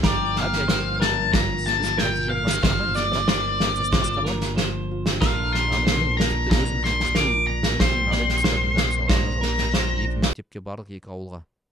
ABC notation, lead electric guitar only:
X:1
M:4/4
L:1/8
Q:1/4=93
K:Gm
V:1 name="Lead electric guitar"
d f2 a b a g f | f d d3 z3 | f c'2 b b c' d' b | c'4 b3 z |]